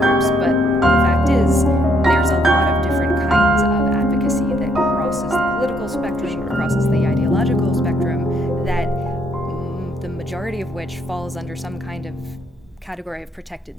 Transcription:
Already playing: G#1 G#2 G#3 A#3 C4 G4 D#5 G#5 A#5 D#6 F6 G#6 A#6
0.02 G4 G5 C#6 G6
0.24 D#5
0.44 C4
0.64 G4
0.82 D#1 D#2 F5 C6 F6
1.05 G3
1.24 C#4
1.45 C4
1.65 C#4
1.84 D#5
2.04 F4 A#5 F6 A#6
2.27 D#5
2.45 F4 G5 C#6 G6
2.66 D#5
2.89 C#4
3.10 F4
3.31 C#2 F5 C6 F6
3.56 G#3
3.79 C#4
4.01 C4
4.26 C#4
4.50 C5
4.75 F4 D#5 A#5 D#6
5.04 C5
5.31 F4 F5 C6 F6
5.62 C5
5.93 C#4
6.23 F4
6.51 F1 F6
6.70 C2
6.92 F2
7.10 C3
7.30 F3
7.53 G#3
7.76 C4
8.00 F4
8.25 G#4
8.49 C5
8.76 F5
9.05 G#5
9.33 C6

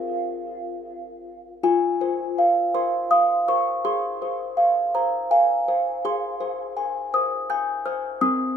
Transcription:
Already playing: F4 G#4 C5 F5
1.63 F4 G#5
2.01 C5
2.38 F5
2.75 C5 C6
3.11 F5 D#6
3.48 C5 C#6
3.85 G#4 C6
4.22 C5
4.57 F5
4.95 C5 A#5
5.31 F5 G#5
5.68 C5
6.05 G#4 C6
6.40 C5
6.77 G#5
7.14 C5 D#6
7.50 G#5 G6
7.86 C5 F6
8.21 C4 D#6

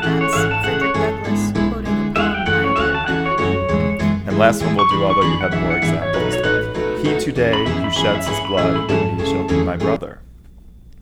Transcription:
0.02 A1 C#3 E3 A3 C#4 G#4 F#5
0.21 C#5
0.32 G#1 C#3 E3 A3 C#4 G#4 F#5
0.51 A5
0.63 A1 C#3 E3 A3 C#4 G#4 F#5
0.81 C#5
0.93 F#1 C#3 E3 A3 C#4 G#4 A4
1.24 G#1 D3 G#3 B3 E4 G#4
1.55 B1 D3 G#3 B3 E4 G#4
1.85 D2 D3 G#3 B3 E4 G#4
2.15 E2 D3 G#3 B3 E4 G#4 F#5
2.34 G5
2.46 F#2 C#3 E3 A3 C#4 F#4 F#5
2.64 C#5
2.76 D2 C#3 E3 A3 C#4 F#4 F#5
2.94 A5
3.06 E2 C#3 E3 A3 C#4 F#4 F#5
3.26 C#5
3.38 F#2 C#3 E3 A3 C#4 F#4 C#5
3.69 E2 E3 G#3 B3 E4 G#4
3.99 F#2 E3 G#3 B3 E4 G#4
4.29 G#2 E3 G#3 B3 E4 G#4
4.49 muted upright bass stroke
4.60 B2 E3 G#3 B3 E4 G#4
4.79 C#6
4.90 E2 E3 B3 D4 G#4 B5
5.10 C#6
5.21 D2 E3 B3 D4 G#4 B5
5.41 F#5
5.51 B1 E3 B3 D4 G#4 E5
5.70 F#5
5.82 G#1 E3 B3 D4 G#4 E5
6.02 C#5
6.13 B1 B2 F#3 A3 D#4 F#4 B4
6.33 C#5
6.43 A1 B2 F#3 A3 D#4 F#4 B4
6.63 B4
6.74 C#2 B2 F#3 A3 D#4 F#4
7.04 D#2 B2 F#3 A3 D#4 F#4
7.24 muted upright bass stroke
7.35 E2 E3 B3 C#4 G#4
7.53 B5
7.66 F2 E3 B3 C#4 G#4 E5
7.84 B5
7.95 F#2 E3 B3 C#4 G#4 B5
8.15 E5
8.26 G#2 E3 B3 C#4 G#4 B5
8.45 B5, muted upright bass stroke
8.57 A2 C#3 E3 A3 C#4 G#4 E5
8.76 B5
8.88 G#2 C#3 E3 A3 C#4 G#4 A5
9.18 F#2 C#3 E3 A3 C#4 G#4
9.48 E2 C#3 E3 A3 C#4 G#4
9.79 A1 C#3 E3 A3 C#4 G#4

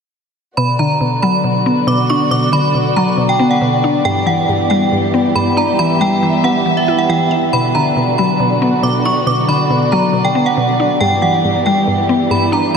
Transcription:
0.57 B2 D3 B3 F#4 D5 B5
0.79 D3 A#5
1.01 B2
1.22 F#3 B5
1.44 B2
1.66 B3
1.87 B2 D6
2.10 D4 C#6
2.31 B2 D6
2.52 D3 B5
2.75 B2
2.96 F#3 A#5
3.17 B2
3.29 G5
3.39 B3
3.51 F#5
3.61 B2
3.84 D4
4.05 G2 E3 G4 G5
4.26 E3 F#5
4.49 G2
4.70 G3 G5
4.92 G2
5.14 B3
5.35 G2 B5
5.57 D4 A#5
5.79 E3 E5 B5
6.01 G3 G5
6.23 E3
6.44 B3 F#5
6.66 E3
6.77 E5
6.88 E4
6.98 F#5
7.09 E3 G5
7.31 E5
7.53 B2 D3 F#4 D5 B5
7.75 D3 A#5
7.96 B2
8.18 F#3 B5
8.40 B2
8.62 B3
8.83 B2 D6
9.05 D4 C#6
9.27 B2 D6
9.48 D3 B5
9.70 B2
9.92 F#3 A#5
10.13 B2
10.25 G5
10.35 B3
10.46 F#5
10.57 B2
10.80 D4
11.01 G2 E3 B3 G4 G5
11.22 E3 F#5
11.45 G2
11.66 G3 G5
11.88 G2
12.09 B3
12.31 G2 B5
12.52 D4 A#5

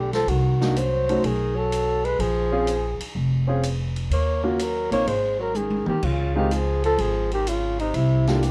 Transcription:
Already playing: B1 G4
0.13 F3 A4, snare, ride
0.27 C2 D#3 F#4, ride
0.61 A#3 D4 D#4 F#4, snare
0.76 F#3 C5, hi-hat pedal, ride
1.09 A3 C#4 D#4 F#4, ride
1.23 B1 D#3 G#4, ride
1.56 F#3 A4
1.72 hi-hat pedal, ride
2.05 G#3 B4, ride
2.19 A#1 F3 G#4, ride
2.52 C4 C#4 F4 G#4
2.67 hi-hat pedal, ride
3.00 muted upright bass stroke, ride
3.15 F1
3.47 C4 C#4 F4 G#4
3.63 hi-hat pedal, ride
3.96 ride
4.10 D#2 A#3 C#5, ride
4.44 C#3 A#3 C#4 F4 F#4
4.59 F#3 A#4, hi-hat pedal, ride
4.91 A#1 A#3 C4 D#4 F4 C#5, ride
5.06 G#1 G#3 C5, ride
5.39 F#3 A#4
5.55 D#3 G#4, hi-hat pedal, high tom
5.70 high tom
5.86 D#3 G4, muted upright bass stroke, mid tom
6.03 C#2 C#3 F4, kick, crash
6.36 D#3 G#3 C4 D#4 F4 G4
6.51 F3 G#4, hi-hat pedal, ride
6.84 F3 A4, ride
6.97 G#1 F3 G#4, ride
7.32 D#3 G4, ride
7.47 C#3 F4, hi-hat pedal, ride
7.79 C3 D#4, ride
7.94 C2 C3 E4, ride
8.27 D3 A#3 D4 E4 F4 G4, snare, ride
8.43 E3 G4, hi-hat pedal, ride

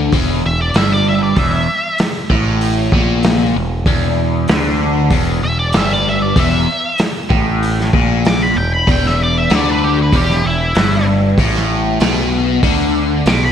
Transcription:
Already playing: D3
0.12 E1 E2, kick, open hi-hat
0.44 E1 E2 E5
0.62 D5
0.74 G1 G2 E5, snare, open hi-hat
0.93 D5
1.09 E5
1.23 D5
1.36 E1 E2 E5, kick, open hi-hat
1.98 snare, open hi-hat
2.30 A1 A2, kick
2.61 open hi-hat
2.92 A#1 A#2, kick
3.23 snare, open hi-hat
3.56 E1 E2
3.86 E1 E2, kick, open hi-hat
4.48 D2 D3, snare, open hi-hat
5.10 E1 E2, kick, open hi-hat
5.43 E2 E5
5.59 D5
5.73 G1 G2, snare, open hi-hat
5.77 E5
5.93 D5
6.09 E5
6.22 D5
6.36 E1 E2 E5, kick, open hi-hat
6.98 snare, open hi-hat
7.30 A1 A2, kick
7.63 open hi-hat
7.80 snare
7.93 A#1 A#2, kick
8.25 D6, snare, open hi-hat
8.43 B5
8.56 E1 E2 G5
8.74 B5
8.87 E1 E2, kick, open hi-hat
8.92 G5
9.06 E5, snare
9.23 D5
9.38 E5
9.50 D2 D3, snare, open hi-hat
9.55 D5
9.71 B4
9.84 G4
10.02 B4
10.13 E1 E2 G4, kick, open hi-hat
10.30 snare
10.44 E1 E2 E4
10.75 G1 G2, snare, open hi-hat
11.38 A1 A2, kick, open hi-hat
11.55 snare
12.00 B1 B2, snare, open hi-hat
12.63 D2 D3, kick, open hi-hat
13.26 B1 B2 D6, snare, open hi-hat
13.45 B5

